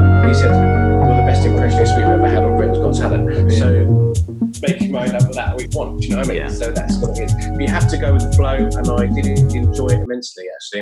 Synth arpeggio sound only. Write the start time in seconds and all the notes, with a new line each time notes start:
Already playing: F#2
0.23 A#3
0.49 F#3
0.75 A#3
1.02 C#3
1.28 F#2
1.54 B2
1.80 A#2
2.06 F3
2.32 F#2
2.59 F#3
2.85 C#3
3.11 A#2
3.37 F#2
3.63 F#2
3.89 A#2
4.15 F#2
4.41 A#3
4.67 F#3
4.94 A#3
5.20 C#3
5.46 F#2
5.72 B2
5.98 A#2
6.24 F3
6.50 F#2
6.76 F#3
7.02 C#3
7.28 A#2
7.54 F#3
7.81 B2
8.06 F#2
8.32 F#2
8.59 A#3
8.85 F#3
9.11 A#3
9.37 C#3
9.63 F#2
9.89 B2